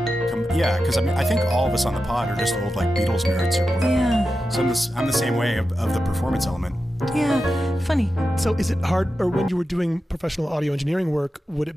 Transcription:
Already playing: A#1
0.05 F3 F4 A#4 F5
0.20 A#3 A#4 C5
0.49 F2 F3 F4 F5
0.64 C5
0.78 A#3 A#4 C5
0.92 F2 C#5
1.07 F3 F4 F5
1.22 D#5
1.35 A3 A4 C5
1.50 A3 A4 C5 D#5
1.64 C2 F3 F4 F5
1.93 A3 A4 C5
2.07 A#1
2.21 F3 F4 F5
2.36 F3 F4 A#4 F5
2.51 A#3 A#4 C5
2.79 F2 F3 F4 F5
2.96 C5
3.09 A#3 A#4 C5
3.23 F2 C#5
3.38 F3 F4 A#4 F5
3.54 C5
3.66 A3 A4 C5 C#5
3.81 A3 A4 C5 D#5
3.95 C2 F3 F4 F5
4.12 F5
4.25 A3 A4 C5
4.39 A#1
4.54 F3 F4 F5
4.98 D#4 D#5
5.12 A#2 C#3 A#3 C4 C#4 F4 A#4 C#5
5.56 F2
5.85 D#3 A3 C4
6.27 C2 D#3 A3 C4
6.57 C2
6.70 A#1
7.00 C#3 A#3 C4
7.30 D#4 D#5
7.43 F2 C#4 F4 A#4 C#5
7.87 F2
8.16 D#3 A3 C4
8.60 F2
9.04 A#1
9.32 C#3 A#3 C4

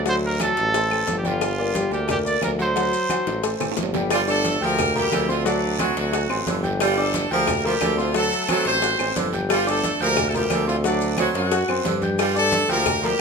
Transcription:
Already playing: D2
0.06 F#3 F#4 C5 F#5, cowbell, low agogo, long guiro, maracas
0.24 A#4, high conga
0.40 F#3 F#4 A4 F#5, cowbell, high conga, low timbale, low agogo, short guiro, claves, maracas
0.57 A1, cowbell, high conga, low agogo, short guiro, maracas
0.74 A3 A4 C5, cowbell, high conga, low agogo, long guiro, maracas
0.91 A3 A4 C5, high conga, low agogo, claves
1.07 G1, cowbell, high conga, low timbale, short guiro, maracas
1.18 G4
1.24 G3 F4 G4 G5, high conga, low agogo, short guiro, maracas
1.41 cowbell, high conga, low agogo, long guiro, claves, maracas
1.58 A#3 A#4 D5, high conga, low agogo
1.74 G3 G4 G5, cowbell, high conga, low timbale, short guiro, maracas
1.91 D2 A#3 G4 A#4 D5, high conga, low agogo, short guiro, maracas
2.08 A#3 G4 A#4 D5, cowbell, high conga, low conga, low agogo, long guiro, claves, maracas
2.25 A#3 A#4 D5, high conga, maracas
2.41 D2 A#4, cowbell, high conga, low timbale, low agogo, short guiro, claves, maracas
2.59 F#3 F#4 C5 F#5, high conga, short guiro, maracas
2.76 F#3 F#4 F#5, cowbell, high conga, low agogo, long guiro, maracas
2.93 high conga, maracas
3.09 F#3 F#4 F#5, cowbell, high conga, low timbale, low agogo, short guiro, claves, maracas
3.26 A1, cowbell, high bongo, high conga, low agogo, short guiro, maracas
3.43 A3 A4 C5, cowbell, high conga, low agogo, long guiro, maracas
3.60 A1 A3 A4 C5, low bongo, high conga, high timbale, low agogo, claves, maracas
3.72 high timbale
3.77 G1, cowbell, low bongo, high conga, short guiro, maracas
3.83 low timbale
3.94 G3 G4 G5, low bongo, high conga, low timbale, low agogo, short guiro, maracas
4.10 F3 G3 F4, cowbell, high conga, low agogo, long guiro, claves, maracas
4.27 A3 D4 A4 D5 D6, high conga, low agogo, maracas
4.45 cowbell, high conga, low timbale, short guiro, maracas
4.61 D2 F3 A#3 G4 A#4 G5 G6, high conga, low agogo, short guiro, maracas
4.78 cowbell, high conga, low conga, low agogo, long guiro, claves, maracas
4.95 F3 G3 A#3 G4 A#4 A#5, high conga, low conga
5.12 D2 D3, cowbell, high conga, low timbale, low agogo, short guiro, claves, maracas
5.29 F3 C4 F4 C5 C6, high conga, short guiro, maracas
5.45 F#3 D4 F#4 D5 F#5, cowbell, high conga, low agogo, long guiro, maracas
5.63 high conga
5.79 F#3 C4 F#4 C5 C6, cowbell, high conga, low timbale, low agogo, short guiro, claves, maracas
5.96 D2 F#3 F#4, cowbell, high conga, low agogo, short guiro, maracas
6.12 F#4 F#5 F#6, cowbell, low agogo, long guiro, maracas
6.29 A1 C4 C5 C6, high conga, low agogo, claves
6.46 G1 D3, cowbell, high conga, low timbale, short guiro, maracas
6.63 G4 G5 G6, high conga, low agogo, short guiro, maracas
6.80 F3 G3 F4, cowbell, high conga, low agogo, long guiro, claves, maracas
6.97 A3 D4 A4 D5 D6, high conga, low agogo
7.14 cowbell, high conga, low timbale, short guiro, maracas
7.30 D2 F3 A#3 G4 A#4 G5 G6, high conga, low agogo, short guiro, maracas
7.47 cowbell, high conga, low conga, low agogo, long guiro, claves, maracas
7.64 F3 G3 A#3 G4 A#4 A#5, high conga
7.81 D2 D3, cowbell, high conga, low timbale, low agogo, short guiro, claves, maracas
7.97 F3 C4 F4 C5 C6, high conga, short guiro, maracas
8.14 F#3 A3 F#4 A4 F#5, cowbell, high conga, low agogo, long guiro, maracas
8.32 high conga, maracas
8.48 F#3 A3 C4 A4 C5 C6, cowbell, high conga, low timbale, low agogo, short guiro, claves, maracas
8.65 A1 C4 C5, cowbell, high conga, low agogo, short guiro, maracas
8.82 F#4 F#5 F#6, cowbell, high conga, low agogo, long guiro, maracas
8.99 A1 C4 C5 C6, high conga, low agogo, claves, maracas
9.16 G1 D3, cowbell, high conga, low timbale, short guiro, maracas
9.33 G4 G5 G6, high conga, low agogo, short guiro, maracas
9.50 F3 G3 F4, cowbell, high conga, low agogo, long guiro, claves, maracas
9.67 A3 D4 A4 D5 D6, high conga, low agogo, maracas
9.84 cowbell, high conga, low timbale, short guiro, maracas
10.00 D2 F3 A#3 G4 A#4 G5 G6, high conga, low agogo, short guiro, maracas
10.17 cowbell, high conga, low conga, low agogo, long guiro, claves, maracas
10.28 A3 A4
10.34 F3 G3 A#3 G4 A#4 A#5, high conga, low conga, maracas
10.50 D2 D3, cowbell, high conga, low timbale, low agogo, short guiro, claves, maracas
10.67 F3 C4 F4 C5 C6, high conga, short guiro, maracas
10.84 F#3 D4 F#4 D5 F#5, cowbell, low agogo, long guiro, maracas
11.01 high conga, maracas
11.17 F#3 C4 F#4 C5 C6, cowbell, high conga, low timbale, low agogo, short guiro, claves, maracas
11.34 F#2 F#3 F#4, cowbell, high conga, low agogo, short guiro, maracas
11.51 F#4 F#5 F#6, cowbell, high conga, low agogo, long guiro, maracas
11.68 F#2 C4 C5 C6, high conga, low agogo, claves
11.85 G2 D3, cowbell, high conga, low timbale, short guiro, maracas
12.02 G4 G5 G6, high conga, low agogo, short guiro, maracas
12.18 F3 G3 F4, cowbell, high conga, low agogo, long guiro, claves, maracas
12.35 A3 D4 A4 D5 D6, high conga, low agogo, maracas
12.52 cowbell, high conga, low timbale, short guiro, maracas
12.69 D2 F3 A#3 G4 A#4 G5 G6, high conga, low agogo, short guiro, maracas
12.86 cowbell, high conga, low conga, low agogo, long guiro, claves, maracas
13.03 F3 G3 A#3 G4 A#4 A#5, high conga

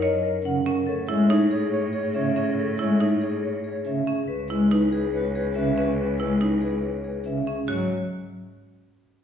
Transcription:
Already playing: F#2
0.02 A#4 C#5 D#5
0.23 A#4
0.44 C#3 A#4 F#5
0.66 C#4 A#4
0.87 A2 A4 C#5
1.08 G#3 E4 C#5 E5
1.29 D#4 A4 C#5
1.51 G#4 C#5
1.73 C#5
1.93 G#4 C#5
2.15 C#3 C#5 E5
2.36 C#4 G#4 C#5
2.58 A4 C#5
2.79 G#3 E4 C#5 E5
3.00 D#4 A4 C#5
3.21 G#4 C#5
3.43 C#5
3.64 G#4 C#5
3.86 C#3 C#5 E5
4.07 C#4 G#4
4.28 C#2 B4
4.50 G#3 E4 B4
4.71 D#4 B4
4.92 G#4 B4
5.13 B4 C#5
5.35 G#4 B4
5.55 C#3 B4 E5
5.77 C#4 G#4 B4
5.98 B4
6.20 G#3 E4 B4
6.41 D#4 B4
6.61 G#4 B4
6.84 B4 C#5
7.04 G#4 B4
7.26 C#3 B4 E5
7.46 C#4 G#4
7.68 G#2 F#3 F#4 C#5

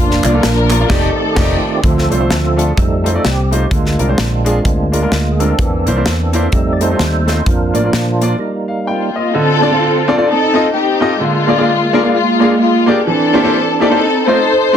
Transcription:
Already playing: F1 F3 A#3 D4 F4 A#4
0.11 snare
0.24 C2 A#3 D4 F4 D5, clap, closed hi-hat
0.33 A#3 D4 F4 A4
0.41 A#1 D4 F4 A#4, snare, closed hi-hat
0.70 A#3 D4 F4 D5, clap, closed hi-hat
0.79 A#3 D4 F4 D5
0.89 F1 D#3 A3 C4 D#4 G4 A4 D5, kick, snare, crash
1.35 F1 A3 C4 D#4 F4 G4 D5, kick, snare, crash
1.80 D2 D3 F3 A3 G#4, kick, closed hi-hat
1.84 C4 F4 A4
1.98 snare
2.10 C2 A3 D4 F4 C5, closed hi-hat
2.19 A3 D4 F4 C5
2.31 D2, snare, closed hi-hat
2.57 A3 D4 F4 A4, closed hi-hat
2.71 G#4
2.77 F2 G3 A3 C4 D#4 A4, kick, closed hi-hat
3.04 A3 D#4 F4 C5, closed hi-hat
3.14 A3 D#4 F4 D5
3.25 C2 G4, snare, closed hi-hat
3.51 A3 D#4 F4 G4 C5, closed hi-hat
3.71 D2 D3 G#3 A#3 F4, kick, closed hi-hat
3.86 snare
3.98 C2 G#3 C4 D4 F4 A#4, closed hi-hat
4.08 G#3 D4 F4 C5
4.18 A#1, snare, closed hi-hat
4.45 G#3 D4 F4 G#4, closed hi-hat
4.64 D2 G#3 A#3 C4 D4 F4, kick, closed hi-hat
4.92 G#3 D4 F4 A#4, closed hi-hat
5.01 G#3 D4 F4 A#4
5.11 D2 F4, snare, closed hi-hat
5.31 G#4
5.39 G#3 C4 D4 F4 A4 A#4, closed hi-hat
5.58 E2 E3 A#3 D4, kick, closed hi-hat
5.86 C2 A#3 D4 E4 C5, closed hi-hat
5.96 A#3 D4 E4 C5
6.06 E2, snare, closed hi-hat
6.33 A#3 D4 E4 C5, closed hi-hat
6.52 F2 G3 A3 C4 D#4 A4, kick, closed hi-hat
6.73 D5
6.80 A3 D#4 F4 A4 C5, closed hi-hat
6.90 A3 D#4 F4 C5
6.99 D#2, snare, closed hi-hat
7.27 A3 D#4 F4 C5, snare, closed hi-hat
7.46 F2 F3 A#3 D4 F4 A#4, kick, closed hi-hat
7.74 A2 A#3 D4 F4 D5, closed hi-hat
7.84 A#3 D4 F4 D5
7.93 A#2, snare, closed hi-hat
8.21 A#3 D4 F4 D5, closed hi-hat
8.39 G3 A#3 D#4
8.68 F5
8.87 A#3 C4 F4 G5
9.16 D#5
9.34 D3 C4 F4 A4
9.61 C4 D4 F4 A4 D5
9.71 C4 D4 F4 A4 F5
10.08 C4 D4 F4 A4 D5
10.17 C4 D4 F4 A4 D5
10.28 C4 D#4 A4
10.54 C4 D#4 F4 A4 D#5
10.74 C4 D#4 G4
11.00 C4 D#4 F4 A4 D#5
11.20 D3 G#3 A#3 F4
11.47 A#3 D4 F4 G#4 D5
11.57 A#3 D4 F4 G#4 D5
11.93 A#3 D4 F4 G#4 A#4
12.03 A#3 D4 F4 G#4 F5
12.14 G#3 A#3 F4
12.40 A#3 D4 F4 G#4 F5
12.60 F4
12.86 A#3 D4 F4 G4 G#4 D5
13.07 E3 C4 D4 A4
13.33 A#3 D4 E4 G4 C5
13.43 A#3 D4 E4 G4 C5
13.80 A#3 C4 D4 D#4 E4 G4 A4 D5
13.90 A#3 D4 E4 G4 C5
14.27 A3 C4 D#4 F4 A4 C5
14.73 A3

